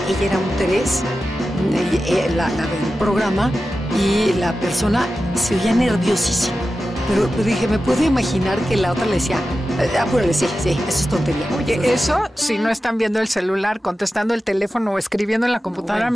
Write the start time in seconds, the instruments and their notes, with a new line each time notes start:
Already playing: overdriven electric guitar G2 D3 G3, distorted electric guitar G2 D3 G3
0.13 picked electric bass G1, overdriven electric guitar G2 D3 G3, kick, ride
0.31 overdriven electric guitar G2 D3 G3, picked electric bass G2, snare
0.49 picked electric bass D2, overdriven electric guitar G2 D3 G3, kick, snare
0.67 picked electric bass G1, overdriven electric guitar G2 D3 G3, snare
0.85 picked electric bass F1, overdriven electric guitar F2 C3 F3, kick, snare
1.03 picked electric bass C2, overdriven electric guitar C3 G3 C4, snare
1.20 picked electric bass D2, overdriven electric guitar D3 A3 D4, kick, ride
1.39 picked electric bass D2, overdriven electric guitar D3 A3, snare
1.48 kick
1.57 picked electric bass D2, overdriven electric guitar D3 A3, kick, ride
1.75 overdriven electric guitar D3 A3 D4, snare
1.93 picked electric bass D2, overdriven electric guitar D3 A3, kick, ride
2.10 picked electric bass D2, overdriven electric guitar D3 A3 D4, snare
2.28 picked electric bass F#2, overdriven electric guitar D3 A3, distorted electric guitar D4, kick, ride
2.45 picked electric bass A2, overdriven electric guitar D3 A3, snare
2.55 kick
2.63 picked electric bass D2, overdriven electric guitar D3 A3 D4, kick, ride
2.82 picked electric bass D2, overdriven electric guitar D3 A3, snare
2.91 kick
3.00 picked electric bass D2, overdriven electric guitar D3 A3, kick, ride
3.17 overdriven electric guitar D3 A3 D4, snare
3.36 picked electric bass C2, overdriven electric guitar D3 A3, kick, ride
3.53 picked electric bass D2, overdriven electric guitar D3 A3 D4, snare
3.71 picked electric bass A1, overdriven electric guitar D3 A3, distorted electric guitar D4, kick, ride
3.89 picked electric bass A#1, overdriven electric guitar A#2 F3 A#3, snare
3.99 kick
4.07 picked electric bass A#1, overdriven electric guitar A#2 F3 A#3, kick, ride
4.25 picked electric bass A#1, overdriven electric guitar A#2 F3, snare
4.35 kick
4.44 picked electric bass A#1, overdriven electric guitar A#2 F3, distorted electric guitar A#3, kick, ride
4.61 overdriven electric guitar A#2 F3 A#3, snare
4.80 picked electric bass A#1, overdriven electric guitar A#2 F3, kick, ride
4.98 picked electric bass A#1, overdriven electric guitar A#2 F3 A#3, snare
5.16 picked electric bass D2, overdriven electric guitar A#2 F3, kick, ride
5.34 picked electric bass F2, overdriven electric guitar A#2 F3, distorted electric guitar A#3, snare
5.43 kick
5.52 picked electric bass A#1, overdriven electric guitar A#2 F3 A#3, kick, ride
5.70 picked electric bass A#1, overdriven electric guitar A#2 F3, snare
5.79 kick
5.88 picked electric bass A#1, overdriven electric guitar A#2 F3, distorted electric guitar A#3, kick, ride
6.05 overdriven electric guitar A#2 F3 A#3, snare
6.24 picked electric bass G1, overdriven electric guitar A#2 F3, kick, ride
6.42 picked electric bass A#1, overdriven electric guitar A#2 F3 A#3, snare
6.60 picked electric bass A#1, overdriven electric guitar A#2 F3, kick, snare
6.79 overdriven electric guitar A#2 F3, snare
6.96 picked electric bass F1, overdriven electric guitar F2 C3 F3, kick, crash
7.14 picked electric bass F1, overdriven electric guitar F2 C3, snare
7.23 kick
7.31 picked electric bass F1, overdriven electric guitar F2 C3, kick, ride
7.50 overdriven electric guitar F2 C3 F3, snare
7.68 picked electric bass F1, overdriven electric guitar F2 C3, kick, ride
7.86 picked electric bass F1, overdriven electric guitar F2 C3 F3, snare
8.05 picked electric bass A1, overdriven electric guitar F2 C3, distorted electric guitar F3, kick, ride
8.22 picked electric bass C2, overdriven electric guitar F2 C3, snare
8.32 kick
8.41 picked electric bass F1, overdriven electric guitar F2 C3 F3, kick, ride
8.59 picked electric bass F1, overdriven electric guitar F2 C3, snare
8.69 kick
8.77 picked electric bass F1, overdriven electric guitar F2 C3, kick, ride
8.94 overdriven electric guitar F2 C3 F3, snare
9.14 picked electric bass D2, overdriven electric guitar F2 C3, kick, ride
9.31 picked electric bass F1, overdriven electric guitar F2 C3 F3, snare
9.50 picked electric bass F1, overdriven electric guitar F2 C3, distorted electric guitar F3, kick, ride
9.68 overdriven electric guitar F2 C3, snare
9.77 kick
9.86 picked electric bass G1, overdriven electric guitar G2 D3 G3, kick, ride
10.05 picked electric bass G1, overdriven electric guitar G2 D3, snare
10.14 kick
10.23 picked electric bass G1, overdriven electric guitar G2 D3, kick, ride
10.40 overdriven electric guitar G2 D3 G3, snare
10.59 picked electric bass G1, overdriven electric guitar G2 D3, kick, ride
10.76 picked electric bass G1, overdriven electric guitar G2 D3 G3, snare
10.95 picked electric bass B1, overdriven electric guitar G2 D3, distorted electric guitar G3, kick, ride
11.13 picked electric bass D2, overdriven electric guitar G2 D3, snare
11.22 kick
11.30 picked electric bass G1, overdriven electric guitar G2 D3 G3, kick, ride
11.49 picked electric bass G1, overdriven electric guitar G2 D3, snare
11.58 kick
11.67 picked electric bass G1, overdriven electric guitar G2 D3, kick, ride
11.85 overdriven electric guitar G2 D3 G3, snare
12.03 kick, crash
12.39 lead electric guitar D4 D5